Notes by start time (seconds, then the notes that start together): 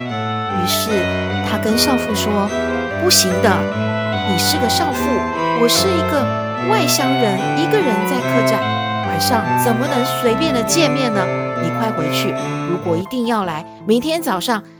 Already playing: B2 G4 B4
0.08 A2 A4 F#5
0.49 G2 G5
0.70 E5
0.86 F#2 B3 A4 B4 D#5
0.91 F#2 B4
1.29 G2 F#5
1.50 E5
1.69 E2 F#4 D#5
2.09 F#2 B4
2.30 D#5
2.46 B3 G4 B4 E5
2.50 E2
2.71 C5
2.91 G2 D5
3.12 E5
3.27 B3 G4 B4
3.31 G2 B4 D5
3.72 A2 E5
4.12 G2 F#5
4.53 F#2 G5
4.92 E2 G4 C5 A5
5.35 E3 B5
5.56 C6
5.72 A3 F#4 A4
5.76 F#2 A4 C5
6.17 A2 D5
6.57 B2 E5
6.98 C3 F#5
7.37 D3 F#4 B4 G5
7.80 F#3 A5
8.01 B5
8.19 C3 E4 C5 E5
8.62 A2 F#5
9.03 G2 G4 G5
9.44 B2 A5
9.66 G5
9.81 A3 E4 A4
9.85 C3 A4 F#5
10.28 C2 E5
10.66 A3 G4 A4
10.70 D3 A4 D5
11.13 C3
11.55 B2
11.97 C3
12.36 D3 A3 F#4 A4
12.40 D3
12.82 A2